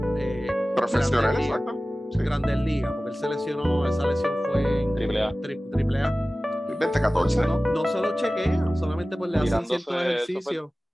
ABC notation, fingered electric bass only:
X:1
M:4/4
L:1/16
Q:1/4=100
K:Glyd
V:1 name="Fingered electric bass" clef=bass
A,,,3 z3 G,,,4 z4 A,,,2 | B,,,3 z4 z E,,4 z2 A,,,2- | A,,,3 z3 G,,,4 z4 A,,,2 | B,,,3 z4 z E,,4 z2 A,,,2 |]